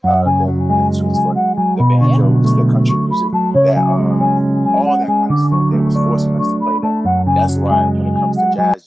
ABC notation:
X:1
M:4/4
L:1/8
Q:1/4=137
K:F#m
V:1 name="Flute"
f g z g z g f g | b c' z c' z c' b a | c g z g z g f g | d' c' z c' z c' b a |
f g z g z g f g |]
V:2 name="Clean electric guitar" clef=bass
F,, C, F, G,4 F, | B,, D, F, A,4 F, | C, F, G, C4 G, | D, F, A, D4 A, |
F,, C, F, G,4 F, |]